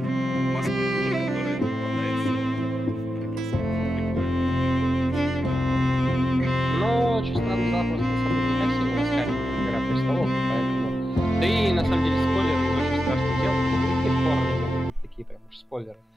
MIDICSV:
0, 0, Header, 1, 5, 480
1, 0, Start_track
1, 0, Key_signature, -1, "major"
1, 0, Tempo, 636267
1, 1224, Time_signature, 6, 3, 24, 8
1, 11240, End_track
2, 0, Start_track
2, 0, Title_t, "Violin section"
2, 0, Program_c, 0, 48
2, 8423, Note_on_c, 0, 65, 89
2, 8873, Note_off_c, 0, 65, 0
2, 8906, Note_on_c, 0, 69, 96
2, 11240, Note_off_c, 0, 69, 0
2, 11240, End_track
3, 0, Start_track
3, 0, Title_t, "Steel-string acoustic guitar"
3, 0, Program_c, 1, 25
3, 0, Note_on_c, 1, 53, 83
3, 0, Note_on_c, 1, 67, 63
3, 29, Note_on_c, 1, 60, 53
3, 264, Note_on_c, 1, 65, 55
3, 501, Note_off_c, 1, 60, 0
3, 504, Note_on_c, 1, 60, 71
3, 736, Note_off_c, 1, 67, 0
3, 745, Note_on_c, 1, 67, 52
3, 969, Note_off_c, 1, 65, 0
3, 978, Note_on_c, 1, 65, 55
3, 1217, Note_off_c, 1, 60, 0
3, 1220, Note_off_c, 1, 67, 0
3, 1220, Note_on_c, 1, 60, 78
3, 1223, Note_on_c, 1, 69, 65
3, 1229, Note_off_c, 1, 53, 0
3, 1269, Note_off_c, 1, 65, 0
3, 1455, Note_off_c, 1, 60, 0
3, 1458, Note_on_c, 1, 60, 54
3, 1703, Note_on_c, 1, 64, 56
3, 1940, Note_off_c, 1, 60, 0
3, 1943, Note_on_c, 1, 60, 66
3, 2178, Note_off_c, 1, 69, 0
3, 2181, Note_on_c, 1, 69, 58
3, 2418, Note_off_c, 1, 64, 0
3, 2421, Note_on_c, 1, 62, 60
3, 2541, Note_off_c, 1, 62, 0
3, 2541, Note_on_c, 1, 64, 52
3, 2657, Note_off_c, 1, 60, 0
3, 2660, Note_on_c, 1, 60, 79
3, 2711, Note_off_c, 1, 64, 0
3, 2895, Note_off_c, 1, 60, 0
3, 2904, Note_on_c, 1, 60, 54
3, 3140, Note_on_c, 1, 65, 53
3, 3369, Note_off_c, 1, 60, 0
3, 3378, Note_on_c, 1, 60, 64
3, 3620, Note_off_c, 1, 69, 0
3, 3623, Note_on_c, 1, 69, 49
3, 3867, Note_off_c, 1, 65, 0
3, 3870, Note_on_c, 1, 65, 58
3, 4101, Note_off_c, 1, 60, 0
3, 4110, Note_on_c, 1, 60, 82
3, 4344, Note_off_c, 1, 60, 0
3, 4353, Note_on_c, 1, 60, 50
3, 4589, Note_off_c, 1, 65, 0
3, 4592, Note_on_c, 1, 65, 53
3, 4824, Note_off_c, 1, 60, 0
3, 4833, Note_on_c, 1, 60, 65
3, 5056, Note_off_c, 1, 69, 0
3, 5065, Note_on_c, 1, 69, 53
3, 5306, Note_off_c, 1, 65, 0
3, 5309, Note_on_c, 1, 65, 58
3, 5546, Note_off_c, 1, 60, 0
3, 5549, Note_on_c, 1, 62, 82
3, 5593, Note_off_c, 1, 69, 0
3, 5782, Note_off_c, 1, 62, 0
3, 5791, Note_on_c, 1, 62, 57
3, 6024, Note_off_c, 1, 65, 0
3, 6027, Note_on_c, 1, 65, 53
3, 6256, Note_off_c, 1, 62, 0
3, 6266, Note_on_c, 1, 62, 70
3, 6505, Note_on_c, 1, 70, 61
3, 6741, Note_off_c, 1, 65, 0
3, 6744, Note_on_c, 1, 65, 60
3, 6980, Note_on_c, 1, 55, 88
3, 7033, Note_off_c, 1, 62, 0
3, 7033, Note_off_c, 1, 70, 0
3, 7215, Note_off_c, 1, 55, 0
3, 7224, Note_on_c, 1, 55, 56
3, 7247, Note_off_c, 1, 65, 0
3, 7472, Note_on_c, 1, 60, 55
3, 7704, Note_off_c, 1, 55, 0
3, 7714, Note_on_c, 1, 55, 65
3, 7949, Note_on_c, 1, 65, 54
3, 8188, Note_off_c, 1, 60, 0
3, 8191, Note_on_c, 1, 60, 48
3, 8425, Note_off_c, 1, 60, 0
3, 8428, Note_on_c, 1, 60, 80
3, 8477, Note_off_c, 1, 55, 0
3, 8666, Note_off_c, 1, 60, 0
3, 8675, Note_on_c, 1, 60, 56
3, 8907, Note_off_c, 1, 65, 0
3, 8910, Note_on_c, 1, 65, 51
3, 9134, Note_off_c, 1, 60, 0
3, 9143, Note_on_c, 1, 60, 71
3, 9383, Note_on_c, 1, 69, 59
3, 9621, Note_off_c, 1, 65, 0
3, 9624, Note_on_c, 1, 65, 58
3, 9849, Note_off_c, 1, 60, 0
3, 9858, Note_on_c, 1, 60, 81
3, 10094, Note_off_c, 1, 60, 0
3, 10103, Note_on_c, 1, 60, 62
3, 10342, Note_off_c, 1, 65, 0
3, 10345, Note_on_c, 1, 65, 53
3, 10579, Note_off_c, 1, 60, 0
3, 10588, Note_on_c, 1, 60, 68
3, 10817, Note_off_c, 1, 69, 0
3, 10826, Note_on_c, 1, 69, 55
3, 11062, Note_off_c, 1, 65, 0
3, 11065, Note_on_c, 1, 65, 58
3, 11240, Note_off_c, 1, 60, 0
3, 11240, Note_off_c, 1, 65, 0
3, 11240, Note_off_c, 1, 69, 0
3, 11240, End_track
4, 0, Start_track
4, 0, Title_t, "Cello"
4, 0, Program_c, 2, 42
4, 36, Note_on_c, 2, 60, 92
4, 499, Note_on_c, 2, 67, 108
4, 510, Note_off_c, 2, 60, 0
4, 852, Note_on_c, 2, 64, 94
4, 864, Note_off_c, 2, 67, 0
4, 964, Note_on_c, 2, 62, 92
4, 976, Note_off_c, 2, 64, 0
4, 1214, Note_off_c, 2, 62, 0
4, 1218, Note_on_c, 2, 60, 96
4, 2391, Note_off_c, 2, 60, 0
4, 2678, Note_on_c, 2, 57, 81
4, 3121, Note_off_c, 2, 57, 0
4, 3157, Note_on_c, 2, 60, 92
4, 3841, Note_off_c, 2, 60, 0
4, 3878, Note_on_c, 2, 62, 97
4, 4095, Note_off_c, 2, 62, 0
4, 4116, Note_on_c, 2, 60, 104
4, 4800, Note_off_c, 2, 60, 0
4, 4847, Note_on_c, 2, 60, 106
4, 5346, Note_off_c, 2, 60, 0
4, 5569, Note_on_c, 2, 58, 94
4, 6007, Note_off_c, 2, 58, 0
4, 6043, Note_on_c, 2, 60, 104
4, 6766, Note_on_c, 2, 62, 103
4, 6778, Note_off_c, 2, 60, 0
4, 7006, Note_on_c, 2, 60, 92
4, 7017, Note_off_c, 2, 62, 0
4, 7715, Note_off_c, 2, 60, 0
4, 7724, Note_on_c, 2, 60, 101
4, 8224, Note_off_c, 2, 60, 0
4, 8447, Note_on_c, 2, 57, 85
4, 8885, Note_off_c, 2, 57, 0
4, 8940, Note_on_c, 2, 60, 108
4, 9650, Note_on_c, 2, 62, 91
4, 9662, Note_off_c, 2, 60, 0
4, 9897, Note_on_c, 2, 60, 100
4, 9908, Note_off_c, 2, 62, 0
4, 10600, Note_off_c, 2, 60, 0
4, 10618, Note_on_c, 2, 60, 96
4, 11110, Note_off_c, 2, 60, 0
4, 11240, End_track
5, 0, Start_track
5, 0, Title_t, "Grand piano"
5, 0, Program_c, 3, 0
5, 0, Control_c, 3, 64, 127
5, 0, Note_on_c, 3, 48, 62
5, 14, Note_on_c, 3, 55, 43
5, 245, Note_off_c, 3, 48, 0
5, 256, Note_on_c, 3, 48, 55
5, 485, Note_off_c, 3, 55, 0
5, 496, Note_on_c, 3, 55, 55
5, 728, Note_off_c, 3, 48, 0
5, 739, Note_on_c, 3, 48, 47
5, 1198, Note_off_c, 3, 55, 0
5, 1207, Note_off_c, 3, 48, 0
5, 1216, Note_on_c, 3, 45, 67
5, 1234, Control_c, 3, 64, 0
5, 1366, Control_c, 3, 64, 127
5, 1458, Note_on_c, 3, 52, 55
5, 1688, Note_off_c, 3, 45, 0
5, 1699, Note_on_c, 3, 45, 57
5, 1924, Note_off_c, 3, 52, 0
5, 1935, Note_on_c, 3, 52, 55
5, 2157, Note_off_c, 3, 45, 0
5, 2168, Note_on_c, 3, 45, 54
5, 2638, Note_off_c, 3, 52, 0
5, 2642, Note_off_c, 3, 45, 0
5, 2660, Note_on_c, 3, 41, 68
5, 2663, Note_on_c, 3, 29, 59
5, 2676, Control_c, 3, 64, 0
5, 2808, Control_c, 3, 64, 127
5, 2903, Note_on_c, 3, 48, 46
5, 3127, Note_off_c, 3, 41, 0
5, 3139, Note_on_c, 3, 41, 50
5, 3370, Note_off_c, 3, 48, 0
5, 3381, Note_on_c, 3, 48, 54
5, 4073, Note_off_c, 3, 41, 0
5, 4074, Note_off_c, 3, 29, 0
5, 4099, Note_on_c, 3, 36, 68
5, 4314, Note_off_c, 3, 48, 0
5, 4339, Note_on_c, 3, 48, 53
5, 4581, Note_on_c, 3, 41, 57
5, 4813, Note_off_c, 3, 48, 0
5, 4825, Note_on_c, 3, 48, 59
5, 5512, Note_off_c, 3, 36, 0
5, 5514, Note_off_c, 3, 41, 0
5, 5523, Note_off_c, 3, 48, 0
5, 5544, Note_on_c, 3, 46, 74
5, 5545, Note_on_c, 3, 34, 70
5, 5556, Control_c, 3, 64, 0
5, 5673, Control_c, 3, 64, 127
5, 5779, Note_on_c, 3, 53, 52
5, 6012, Note_off_c, 3, 46, 0
5, 6023, Note_on_c, 3, 46, 55
5, 6251, Note_off_c, 3, 53, 0
5, 6262, Note_on_c, 3, 53, 59
5, 6955, Note_off_c, 3, 34, 0
5, 6955, Note_off_c, 3, 46, 0
5, 6962, Note_off_c, 3, 53, 0
5, 6983, Note_on_c, 3, 36, 63
5, 6984, Note_on_c, 3, 48, 65
5, 6993, Control_c, 3, 64, 0
5, 7138, Control_c, 3, 64, 127
5, 7230, Note_on_c, 3, 55, 49
5, 7449, Note_off_c, 3, 48, 0
5, 7460, Note_on_c, 3, 48, 56
5, 7684, Note_off_c, 3, 55, 0
5, 7695, Note_on_c, 3, 55, 55
5, 8393, Note_off_c, 3, 48, 0
5, 8394, Note_off_c, 3, 36, 0
5, 8398, Note_off_c, 3, 55, 0
5, 8421, Note_on_c, 3, 29, 65
5, 8421, Note_on_c, 3, 41, 72
5, 8434, Control_c, 3, 64, 0
5, 8546, Control_c, 3, 64, 127
5, 8663, Note_on_c, 3, 48, 50
5, 8888, Note_off_c, 3, 41, 0
5, 8899, Note_on_c, 3, 41, 57
5, 9137, Note_off_c, 3, 48, 0
5, 9148, Note_on_c, 3, 48, 58
5, 9832, Note_off_c, 3, 29, 0
5, 9832, Note_off_c, 3, 41, 0
5, 9869, Note_on_c, 3, 36, 62
5, 10077, Note_off_c, 3, 48, 0
5, 10113, Note_on_c, 3, 48, 48
5, 10355, Note_on_c, 3, 41, 54
5, 10583, Note_off_c, 3, 48, 0
5, 10594, Note_on_c, 3, 48, 58
5, 11240, Note_off_c, 3, 36, 0
5, 11240, Note_off_c, 3, 41, 0
5, 11240, Note_off_c, 3, 48, 0
5, 11240, End_track
0, 0, End_of_file